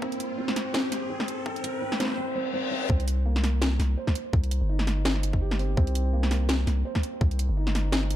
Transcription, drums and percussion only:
0.02 kick
0.12 closed hi-hat
0.20 closed hi-hat
0.48 snare
0.56 snare, closed hi-hat
0.74 snare
0.92 snare, closed hi-hat
1.20 kick, snare
1.28 closed hi-hat
1.46 kick
1.56 closed hi-hat
1.64 closed hi-hat
1.92 snare
2.00 snare, closed hi-hat
2.02 snare
2.05 snare
2.08 snare
2.10 snare
2.12 snare
2.14 snare
2.16 snare
2.90 kick
3.00 closed hi-hat
3.08 closed hi-hat
3.36 snare
3.44 snare, open hi-hat
3.62 snare
3.80 snare, open hi-hat
4.07 kick, snare
4.15 closed hi-hat
4.33 kick
4.44 closed hi-hat
4.51 closed hi-hat
4.79 snare
4.87 snare, open hi-hat
5.05 snare
5.16 snare
5.23 closed hi-hat
5.33 kick
5.51 snare
5.59 open hi-hat
5.77 kick
5.87 closed hi-hat
5.95 closed hi-hat
6.23 snare
6.31 snare, open hi-hat
6.49 snare
6.67 snare, open hi-hat
6.95 kick, snare
7.03 closed hi-hat
7.21 kick
7.31 closed hi-hat
7.39 closed hi-hat
7.67 snare
7.75 snare, open hi-hat
7.92 snare
8.03 snare
8.10 closed hi-hat

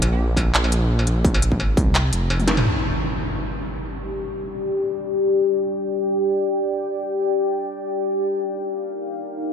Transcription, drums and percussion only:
0.02 closed hi-hat, struck metal
0.37 kick, open hi-hat, struck metal
0.55 clap, closed hi-hat
0.64 struck metal
0.72 closed hi-hat
0.99 struck metal
1.07 closed hi-hat
1.25 kick, open hi-hat
1.34 struck metal
1.42 closed hi-hat
1.52 kick
1.60 struck metal
1.77 kick, open hi-hat
1.95 clap, closed hi-hat, struck metal
2.13 closed hi-hat
2.30 struck metal
2.40 open hi-hat, high tom
2.48 snare, closed hi-hat
2.57 mid tom, struck metal
2.65 crash

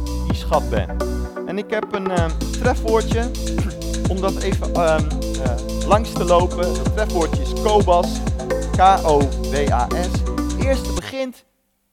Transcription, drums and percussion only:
0.06 open hi-hat
0.30 kick
0.53 open hi-hat
0.77 kick
1.00 open hi-hat
1.83 cross-stick
1.94 cross-stick
2.06 cross-stick
2.17 kick, maracas
2.29 maracas
2.41 open hi-hat
2.53 maracas
2.64 kick, maracas
2.76 maracas
2.88 open hi-hat
3.01 maracas
3.11 kick, maracas
3.22 maracas
3.35 open hi-hat
3.46 maracas
3.58 kick, open hi-hat, maracas
3.70 maracas
3.82 open hi-hat
3.94 maracas
4.05 kick, maracas
4.17 maracas
4.28 open hi-hat
4.41 maracas
4.52 kick, maracas
4.64 maracas
4.75 open hi-hat
4.87 maracas
4.99 kick, maracas
5.10 maracas
5.22 open hi-hat
5.34 maracas
5.46 kick, open hi-hat, maracas
5.58 maracas
5.69 open hi-hat
5.81 maracas
5.92 kick, maracas
6.04 maracas
6.16 open hi-hat
6.28 maracas
6.39 kick, maracas
6.50 maracas
6.63 open hi-hat
6.75 maracas
6.85 kick, maracas
6.98 maracas
7.10 open hi-hat
7.21 maracas
7.33 kick, open hi-hat, maracas
7.46 maracas
7.56 open hi-hat
7.68 maracas
7.80 kick, maracas
7.92 maracas
8.03 open hi-hat
8.15 maracas
8.27 kick, maracas
8.39 maracas
8.50 open hi-hat
8.62 maracas
8.74 kick, maracas
8.85 maracas
8.97 open hi-hat
9.08 maracas
9.21 kick, open hi-hat, maracas
9.32 maracas
9.44 open hi-hat
9.56 maracas
9.67 kick, maracas
9.79 maracas
9.91 open hi-hat
10.03 maracas
10.14 kick, maracas
10.26 maracas
10.38 open hi-hat
10.50 maracas
10.61 kick, maracas
10.73 maracas
10.85 open hi-hat

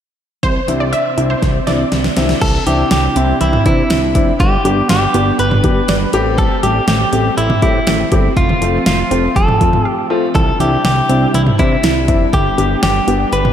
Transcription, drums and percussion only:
0.43 kick, closed hi-hat
0.68 closed hi-hat
0.93 closed hi-hat
1.18 closed hi-hat
1.42 kick, snare, closed hi-hat
1.67 snare, closed hi-hat
1.92 snare, closed hi-hat
2.04 snare
2.16 snare, closed hi-hat
2.29 snare
2.41 kick, closed hi-hat, crash
2.67 closed hi-hat
2.91 snare, closed hi-hat
3.16 closed hi-hat
3.41 closed hi-hat
3.53 mid tom
3.66 kick, closed hi-hat
3.90 snare, closed hi-hat
4.15 kick, closed hi-hat
4.40 kick, closed hi-hat
4.65 closed hi-hat
4.89 snare, closed hi-hat
5.14 closed hi-hat
5.39 closed hi-hat
5.51 mid tom
5.64 kick, closed hi-hat
5.88 snare, closed hi-hat
6.13 closed hi-hat
6.38 kick, closed hi-hat
6.63 closed hi-hat
6.88 snare, closed hi-hat
7.13 closed hi-hat
7.38 closed hi-hat
7.50 mid tom
7.62 kick, closed hi-hat
7.87 snare, closed hi-hat
8.12 kick, closed hi-hat
8.37 kick, closed hi-hat
8.49 mid tom
8.62 closed hi-hat
8.86 snare, closed hi-hat
9.11 closed hi-hat
9.36 kick, closed hi-hat
9.48 mid tom
9.61 kick, closed hi-hat
9.73 mid tom
10.35 kick, closed hi-hat
10.60 closed hi-hat
10.85 snare, closed hi-hat
11.10 closed hi-hat
11.34 closed hi-hat
11.47 mid tom
11.59 kick, closed hi-hat
11.83 snare, closed hi-hat
12.08 kick, closed hi-hat
12.33 kick, closed hi-hat
12.58 closed hi-hat
12.83 snare, closed hi-hat
13.08 closed hi-hat
13.33 closed hi-hat
13.45 mid tom

